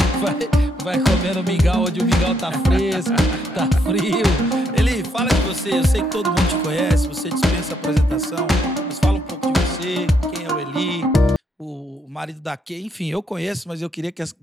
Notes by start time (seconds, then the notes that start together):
0.00 kick, snare, clap, closed hi-hat
0.14 C4, closed hi-hat
0.27 D4, closed hi-hat
0.41 closed hi-hat
0.53 D4, kick, closed hi-hat
0.79 muted clean electric guitar stroke, closed hi-hat
0.94 C4, closed hi-hat
1.06 A3, kick, snare, clap, closed hi-hat
1.20 muted clean electric guitar stroke, closed hi-hat
1.33 closed hi-hat
1.47 G3, closed hi-hat
1.59 kick, closed hi-hat
1.73 A3, closed hi-hat
1.86 muted clean electric guitar stroke, closed hi-hat
2.00 A#3, closed hi-hat
2.12 kick, snare, clap, closed hi-hat
2.26 A#3, closed hi-hat
2.39 muted clean electric guitar stroke, closed hi-hat
2.53 C4, closed hi-hat
2.65 C4, kick, closed hi-hat
2.79 closed hi-hat
2.92 muted clean electric guitar stroke, closed hi-hat
3.06 A#3, closed hi-hat
3.18 D#4, kick, snare, clap, closed hi-hat
3.33 closed hi-hat
3.45 muted clean electric guitar stroke, closed hi-hat
3.59 C4, closed hi-hat
3.72 kick, closed hi-hat
3.86 D#4
3.99 muted clean electric guitar stroke, closed hi-hat
4.13 F4, closed hi-hat
4.25 muted clean electric guitar stroke, kick, snare, clap, closed hi-hat
4.39 A#3, closed hi-hat
4.51 C4, closed hi-hat
4.66 closed hi-hat
4.77 C4, kick, closed hi-hat
4.92 closed hi-hat
5.04 muted clean electric guitar stroke, closed hi-hat
5.18 A#3, closed hi-hat
5.30 D#4, kick, snare, clap, closed hi-hat
5.45 muted clean electric guitar stroke, closed hi-hat
5.58 closed hi-hat
5.72 C4, closed hi-hat
5.84 kick, closed hi-hat
5.99 D#4
6.11 muted clean electric guitar stroke, closed hi-hat
6.25 F4, closed hi-hat
6.38 kick, snare, clap, closed hi-hat
6.52 D#4, closed hi-hat
6.64 muted clean electric guitar stroke, closed hi-hat
6.78 D4, closed hi-hat
6.91 D4, kick, closed hi-hat
7.05 closed hi-hat
7.17 muted clean electric guitar stroke, closed hi-hat
7.31 C4, closed hi-hat
7.43 D#4, kick, snare, clap, closed hi-hat
7.58 closed hi-hat
7.70 muted clean electric guitar stroke, closed hi-hat
7.84 D4, closed hi-hat
7.97 kick, closed hi-hat
8.11 D#4
8.23 muted clean electric guitar stroke, closed hi-hat
8.38 F4, closed hi-hat
8.50 muted clean electric guitar stroke, kick, snare, clap, closed hi-hat
8.64 C4, closed hi-hat
8.76 D4, closed hi-hat
8.91 closed hi-hat
9.03 D4, kick, closed hi-hat
9.29 muted clean electric guitar stroke, closed hi-hat
9.43 C4, closed hi-hat
9.55 F4, kick, snare, clap, closed hi-hat
9.70 muted clean electric guitar stroke, closed hi-hat
9.82 closed hi-hat
9.96 D4, closed hi-hat
10.09 kick, closed hi-hat
10.23 D#4, closed hi-hat
10.35 muted clean electric guitar stroke, closed hi-hat
10.49 F4, closed hi-hat
10.76 D4
10.88 muted clean electric guitar stroke
11.03 C4
11.14 C2 D#4 F4 A#4 D5, kick, closed hi-hat
11.29 closed hi-hat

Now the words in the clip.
Vai, vai comendo mingau onde o mingau tá fresco, tá frio. Eli, fala de você. Eu sei que todo mundo te conhece, você dispensa apresentação, mas fala um pouco de você quem é o Eli, o marido da Kay, enfim, eu conheço, mas eu queria que a